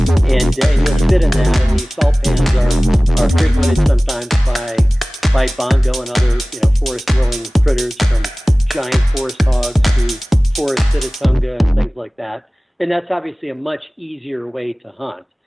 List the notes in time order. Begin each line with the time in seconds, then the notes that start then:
0.06 E2, closed hi-hat, cabasa
0.17 E1, kick, closed hi-hat, cabasa
0.29 closed hi-hat, cabasa
0.40 E1, open hi-hat, cabasa
0.52 closed hi-hat, cabasa
0.62 kick, clap, closed hi-hat, cabasa
0.75 E1, cabasa
0.86 finger snap, open hi-hat, cabasa
0.99 closed hi-hat, cabasa
1.09 kick, closed hi-hat, cabasa
1.22 E1, closed hi-hat, cabasa
1.32 G1, finger snap, open hi-hat, cabasa
1.45 closed hi-hat, cabasa
1.55 D2, kick, clap, closed hi-hat, cabasa
1.68 cabasa
1.78 open hi-hat, cabasa
1.91 closed hi-hat, cabasa
2.01 finger snap, kick, closed hi-hat, cabasa
2.14 closed hi-hat, cabasa
2.24 E1, open hi-hat, cabasa
2.37 E1, closed hi-hat, cabasa
2.47 kick, clap, closed hi-hat, cabasa
2.60 E1, cabasa
2.71 open hi-hat, cabasa
2.83 closed hi-hat, cabasa
2.94 kick, closed hi-hat, cabasa
3.06 E1, closed hi-hat, cabasa
3.17 open hi-hat, cabasa
3.29 E2, closed hi-hat, cabasa
3.39 kick, clap, closed hi-hat, cabasa
3.53 cabasa
3.63 open hi-hat, cabasa
3.75 G1, closed hi-hat, cabasa
3.86 kick, closed hi-hat, cabasa
3.99 closed hi-hat, cabasa
4.09 open hi-hat, cabasa
4.22 closed hi-hat, cabasa
4.32 kick, clap, closed hi-hat, cabasa
4.45 cabasa
4.55 finger snap, open hi-hat, cabasa
4.68 closed hi-hat, cabasa
4.78 kick, closed hi-hat, cabasa
4.91 closed hi-hat, cabasa
5.01 finger snap, open hi-hat, cabasa
5.14 closed hi-hat, cabasa
5.24 kick, clap, closed hi-hat, cabasa
5.38 cabasa
5.48 open hi-hat, cabasa
5.60 closed hi-hat, cabasa
5.71 finger snap, kick, closed hi-hat, cabasa
5.83 closed hi-hat, cabasa
5.94 open hi-hat, cabasa
6.06 closed hi-hat, cabasa
6.16 kick, clap, closed hi-hat, cabasa
6.30 cabasa
6.40 open hi-hat, cabasa
6.52 closed hi-hat, cabasa
6.63 kick, closed hi-hat, cabasa
6.75 closed hi-hat, cabasa
6.86 open hi-hat, cabasa
6.99 closed hi-hat, cabasa
7.09 kick, clap, closed hi-hat, cabasa
7.22 cabasa
7.32 open hi-hat, cabasa
7.45 closed hi-hat, cabasa
7.55 kick, closed hi-hat, cabasa
7.68 closed hi-hat, cabasa
7.78 open hi-hat, cabasa
7.91 closed hi-hat, cabasa
8.01 kick, clap, closed hi-hat, cabasa
8.15 cabasa
8.24 finger snap, open hi-hat, cabasa
8.37 closed hi-hat, cabasa
8.47 kick, closed hi-hat, cabasa
8.60 closed hi-hat, cabasa
8.71 finger snap, open hi-hat, cabasa
8.83 closed hi-hat, cabasa
8.93 kick, clap, closed hi-hat, cabasa
9.07 cabasa
9.17 open hi-hat, cabasa
9.29 closed hi-hat, cabasa
9.40 finger snap, kick, closed hi-hat, cabasa
9.52 open hi-hat, cabasa
9.63 open hi-hat, cabasa
9.75 kick, closed hi-hat, cabasa
9.86 kick, clap, closed hi-hat, cabasa
9.99 closed hi-hat, cabasa
10.09 open hi-hat, cabasa
10.22 closed hi-hat, cabasa
10.32 kick, closed hi-hat, cabasa
10.45 closed hi-hat, cabasa
10.55 open hi-hat, cabasa
10.68 closed hi-hat, cabasa
10.78 kick, clap, closed hi-hat, cabasa
10.91 closed hi-hat, cabasa
11.02 open hi-hat, cabasa
11.14 closed hi-hat, cabasa
11.25 E1, kick
11.60 E1, kick